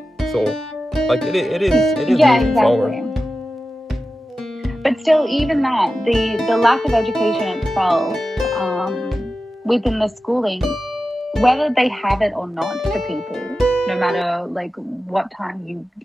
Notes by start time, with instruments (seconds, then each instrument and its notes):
Already playing: steel-string acoustic guitar F2 F3 A3
0.19 steel-string acoustic guitar F2 D#4, kick
0.46 steel-string acoustic guitar D4
0.92 steel-string acoustic guitar F2 D#4, kick
1.21 steel-string acoustic guitar D4
1.40 steel-string acoustic guitar G#3
1.67 steel-string acoustic guitar F2 D#4, kick
1.96 steel-string acoustic guitar D4
2.21 steel-string acoustic guitar C4
2.40 steel-string acoustic guitar F2, kick
3.16 steel-string acoustic guitar C3, kick
3.90 steel-string acoustic guitar C3, kick
4.38 steel-string acoustic guitar A#3
4.64 steel-string acoustic guitar C3, kick
5.12 steel-string acoustic guitar E4
5.39 steel-string acoustic guitar C3, kick
5.86 steel-string acoustic guitar C4
6.12 steel-string acoustic guitar C3 A4, kick
6.39 steel-string acoustic guitar E4
6.62 steel-string acoustic guitar A4
6.86 steel-string acoustic guitar C3 A4, kick
7.15 steel-string acoustic guitar E4
7.34 steel-string acoustic guitar G3
7.39 steel-string acoustic guitar A4
7.62 steel-string acoustic guitar C3 A4, kick
7.90 steel-string acoustic guitar E4
8.10 steel-string acoustic guitar G3 A4
8.37 steel-string acoustic guitar C3 C5, kick
8.87 steel-string acoustic guitar G4
9.12 steel-string acoustic guitar G3, kick
9.86 steel-string acoustic guitar G3, kick
10.61 steel-string acoustic guitar G3 D5, kick
11.36 steel-string acoustic guitar G3 A4, kick
11.84 steel-string acoustic guitar G4
12.10 steel-string acoustic guitar G3, kick
12.62 steel-string acoustic guitar D5
12.84 steel-string acoustic guitar G3 A4, kick
13.34 steel-string acoustic guitar F4
13.60 steel-string acoustic guitar G3 B4, kick
14.09 steel-string acoustic guitar G4